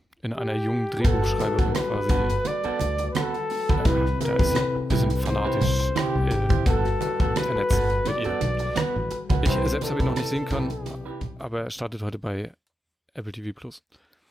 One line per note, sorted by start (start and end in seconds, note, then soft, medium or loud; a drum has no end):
0.37 1.02 G4 medium
1.01 1.28 G3 medium
1.01 1.24 B3 medium
1.01 1.29 F#4 medium
1.01 1.08 B4 medium
1.01 kick loud
1.01 closed hi-hat medium
1.05 1.32 G1 medium
1.05 1.23 F#4 medium
1.05 1.29 A4 medium
1.05 1.23 A4 medium
1.05 1.69 A4 medium
1.05 1.29 B4 medium
1.05 muted conga soft
1.24 muted clean electric guitar stroke soft
1.24 cross-stick soft
1.24 closed hi-hat soft
1.39 2.32 G3 medium
1.39 2.32 F#4 medium
1.39 2.33 A4 medium
1.39 2.33 B4 medium
1.39 muted clean electric guitar stroke soft
1.39 closed hi-hat medium
1.39 muted conga soft
1.58 1.72 A1 medium
1.58 1.72 B3 soft
1.58 1.72 F#4 soft
1.58 1.72 A4 soft
1.58 kick medium
1.58 closed hi-hat soft
1.70 1.78 A#4 medium
1.75 2.49 B4 medium
1.75 cross-stick medium
1.75 closed hi-hat medium
1.75 high conga medium
1.94 muted clean electric guitar stroke soft
1.94 muted fingered electric bass stroke soft
2.09 2.37 G1 medium
2.09 2.29 B3 medium
2.09 2.29 F#4 medium
2.09 2.27 A4 medium
2.09 kick medium
2.09 closed hi-hat medium
2.29 muted clean electric guitar stroke soft
2.29 closed hi-hat soft
2.45 3.10 D5 loud
2.45 muted clean electric guitar stroke soft
2.45 closed hi-hat medium
2.45 muted conga soft
2.64 2.80 B3 medium
2.64 2.80 F#4 medium
2.64 2.81 A4 medium
2.64 muted fingered electric bass stroke soft
2.64 closed hi-hat soft
2.79 3.08 D2 medium
2.79 muted clean electric guitar stroke soft
2.79 closed hi-hat medium
2.79 muted conga soft
2.98 muted clean electric guitar stroke soft
2.98 closed hi-hat soft
3.11 3.19 B4 medium
3.11 closed hi-hat medium
3.11 high conga medium
3.15 3.35 B3 medium
3.15 3.35 F#4 medium
3.15 3.88 A4 medium
3.15 3.35 B4 medium
3.15 cross-stick loud
3.34 closed hi-hat soft
3.50 muted clean electric guitar stroke soft
3.50 open hi-hat soft
3.69 3.83 B3 soft
3.69 3.83 F#4 medium
3.69 3.82 B4 medium
3.69 kick medium
3.69 closed hi-hat soft
3.69 high conga medium
3.85 4.13 C2 loud
3.85 4.09 C3 medium
3.85 4.09 C4 medium
3.85 4.09 E4 medium
3.85 4.05 E4 medium
3.85 4.05 G4 medium
3.85 4.10 B4 medium
3.85 4.21 B4 medium
3.85 4.04 B4 medium
3.85 kick loud
3.85 closed hi-hat medium
3.85 muted conga soft
4.05 muted clean electric guitar stroke soft
4.05 cross-stick soft
4.20 5.13 C3 medium
4.20 5.13 C4 medium
4.20 5.13 E4 medium
4.20 5.14 A4 medium
4.20 4.79 B4 loud
4.20 muted clean electric guitar stroke soft
4.20 closed hi-hat medium
4.20 muted conga soft
4.39 4.52 E2 medium
4.39 4.53 E4 soft
4.39 4.53 G4 soft
4.39 4.53 B4 medium
4.39 kick medium
4.39 closed hi-hat soft
4.55 cross-stick medium
4.55 closed hi-hat medium
4.55 high conga medium
4.75 muted clean electric guitar stroke soft
4.75 muted fingered electric bass stroke soft
4.90 5.45 C2 medium
4.90 5.10 E4 medium
4.90 5.09 G4 medium
4.90 5.09 B4 medium
4.90 kick medium
4.90 closed hi-hat medium
4.90 low conga medium
5.10 6.00 C5 medium
5.10 muted clean electric guitar stroke soft
5.10 closed hi-hat soft
5.26 muted clean electric guitar stroke soft
5.26 closed hi-hat medium
5.26 muted conga soft
5.45 5.60 E4 medium
5.45 5.60 G4 medium
5.45 5.61 B4 medium
5.61 5.88 C2 medium
5.61 muted clean electric guitar stroke soft
5.61 closed hi-hat medium
5.61 muted conga soft
5.61 low conga medium
5.79 muted clean electric guitar stroke soft
5.79 closed hi-hat soft
5.96 6.15 E4 medium
5.96 6.15 G4 medium
5.96 6.67 G4 medium
5.96 6.15 C5 medium
5.96 cross-stick loud
5.96 closed hi-hat medium
5.96 high conga medium
6.15 6.28 C2 medium
6.31 6.59 G#1 medium
6.31 muted clean electric guitar stroke soft
6.31 closed hi-hat medium
6.49 6.63 E4 soft
6.49 6.63 G4 medium
6.49 6.63 C5 medium
6.49 kick medium
6.49 closed hi-hat soft
6.49 high conga medium
6.65 6.94 G1 loud
6.65 6.89 G3 medium
6.65 6.85 B3 medium
6.65 6.90 F#4 medium
6.65 6.85 F#4 medium
6.65 6.90 A4 medium
6.65 6.84 A4 medium
6.65 7.40 A4 medium
6.65 6.90 B4 medium
6.65 kick loud
6.65 closed hi-hat medium
6.65 muted conga soft
6.85 muted clean electric guitar stroke soft
6.85 cross-stick soft
6.85 closed hi-hat soft
7.00 7.93 G3 medium
7.00 7.93 F#4 medium
7.00 7.93 A4 medium
7.00 7.94 B4 medium
7.00 muted clean electric guitar stroke soft
7.00 closed hi-hat medium
7.00 muted conga medium
7.20 7.33 A1 medium
7.20 7.33 B3 soft
7.20 7.33 F#4 soft
7.20 7.33 A4 soft
7.20 kick medium
7.20 closed hi-hat soft
7.36 8.10 B4 loud
7.36 cross-stick medium
7.36 closed hi-hat medium
7.36 high conga medium
7.56 muted fingered electric bass stroke soft
7.56 muted clean electric guitar stroke soft
7.70 7.98 G1 medium
7.70 7.90 B3 medium
7.70 7.90 F#4 medium
7.70 7.89 A4 medium
7.70 kick medium
7.70 open hi-hat soft
7.90 muted clean electric guitar stroke soft
7.90 closed hi-hat medium
8.06 8.79 D5 loud
8.06 muted clean electric guitar stroke soft
8.06 closed hi-hat medium
8.06 muted conga soft
8.24 8.40 B3 medium
8.24 8.41 F#4 medium
8.24 8.41 A4 medium
8.24 muted fingered electric bass stroke soft
8.24 closed hi-hat soft
8.41 8.69 B1 medium
8.41 muted clean electric guitar stroke soft
8.41 closed hi-hat medium
8.41 muted conga soft
8.59 muted clean electric guitar stroke soft
8.59 closed hi-hat soft
8.75 8.95 B3 medium
8.75 8.95 F#4 medium
8.75 8.96 B4 medium
8.75 9.20 B4 medium
8.75 muted fingered electric bass stroke soft
8.75 cross-stick loud
8.75 closed hi-hat medium
8.75 high conga medium
8.96 9.08 A1 medium
9.11 muted clean electric guitar stroke soft
9.11 closed hi-hat medium
9.29 9.43 C#2 medium
9.29 9.43 B3 soft
9.29 9.43 F#4 soft
9.29 9.43 B4 medium
9.29 kick medium
9.29 closed hi-hat soft
9.29 high conga medium
9.45 9.73 C2 loud
9.45 9.70 C3 medium
9.45 9.70 C4 medium
9.45 9.65 E4 medium
9.45 9.70 E4 medium
9.45 9.65 G4 medium
9.45 9.64 B4 medium
9.45 9.71 B4 medium
9.45 9.85 C5 medium
9.45 kick loud
9.45 closed hi-hat medium
9.45 muted conga soft
9.65 muted clean electric guitar stroke soft
9.65 cross-stick soft
9.65 closed hi-hat soft
9.81 10.73 C3 medium
9.81 10.74 C4 medium
9.81 10.74 E4 medium
9.81 10.71 A4 medium
9.81 10.74 D5 medium
9.81 muted clean electric guitar stroke soft
9.81 closed hi-hat medium
9.81 muted conga medium
10.00 10.13 B1 medium
10.00 10.13 E4 soft
10.00 10.13 G4 soft
10.00 10.13 B4 soft
10.00 kick medium
10.00 closed hi-hat soft
10.16 cross-stick medium
10.16 closed hi-hat medium
10.16 high conga medium
10.36 muted clean electric guitar stroke soft
10.36 muted fingered electric bass stroke soft
10.36 closed hi-hat soft
10.50 11.06 B1 medium
10.50 10.70 E4 medium
10.50 10.70 G4 medium
10.50 10.70 B4 medium
10.50 kick medium
10.50 closed hi-hat medium
10.50 low conga soft
10.70 11.88 G4 medium
10.70 muted clean electric guitar stroke soft
10.70 closed hi-hat medium
10.86 muted clean electric guitar stroke soft
10.86 closed hi-hat medium
10.86 muted conga soft
11.06 11.21 E4 medium
11.06 11.21 G4 medium
11.06 11.22 B4 medium
11.21 11.49 B1 medium
11.21 muted clean electric guitar stroke soft
11.21 kick medium
11.21 closed hi-hat medium
11.21 muted conga medium
11.21 low conga medium
11.40 muted clean electric guitar stroke soft
11.40 closed hi-hat soft
11.56 muted clean electric guitar stroke soft
11.56 muted fingered electric bass stroke soft
11.56 high conga medium
11.75 11.88 C2 medium
11.75 muted clean electric guitar stroke soft
11.75 snare medium
11.92 12.18 C3 medium
12.09 12.27 E4 medium
12.09 12.27 G4 medium
12.09 12.26 C5 medium
12.09 snare medium
12.09 high conga medium